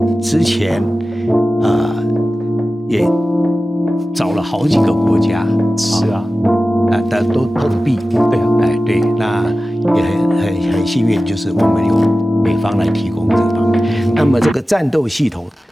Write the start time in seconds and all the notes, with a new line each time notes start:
Already playing: G2 A3 A#3 F4
0.02 closed hi-hat
0.45 closed hi-hat
0.70 snare
0.88 closed hi-hat
1.12 closed hi-hat
1.27 A#2 A3, closed hi-hat
1.32 D4 F4
1.73 closed hi-hat
2.16 closed hi-hat
2.40 closed hi-hat
2.59 closed hi-hat
2.99 F3 D4, closed hi-hat
3.05 E4
3.44 closed hi-hat
3.87 closed hi-hat
4.30 closed hi-hat
4.71 A2 G3 A#3, closed hi-hat
4.75 C#4 E4
5.16 closed hi-hat
5.59 closed hi-hat
5.83 closed hi-hat
6.02 closed hi-hat
6.42 G2 A3 A#3, closed hi-hat
6.48 F4
6.88 closed hi-hat
7.30 closed hi-hat
7.56 snare
7.73 closed hi-hat
7.97 closed hi-hat
8.13 A#2 A3, closed hi-hat
8.18 D4 F4
8.59 closed hi-hat
9.02 closed hi-hat
9.26 closed hi-hat
9.45 closed hi-hat
9.85 F3 D4, closed hi-hat
9.91 E4
10.31 closed hi-hat
10.74 closed hi-hat
11.17 closed hi-hat
11.56 A2 G3 A#3, closed hi-hat
11.61 C#4 E4
12.02 closed hi-hat
12.45 closed hi-hat
12.69 closed hi-hat
12.88 closed hi-hat
13.27 G2 A3, closed hi-hat
13.32 A#3 F4
13.74 closed hi-hat
14.16 closed hi-hat
14.42 snare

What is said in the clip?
之前，呃。也找了好几个国家，是啊，啊，大家都碰壁，对啊，哎，对，那也很很很幸运，就是我们有美方来提供这个方面。那么这个战斗系统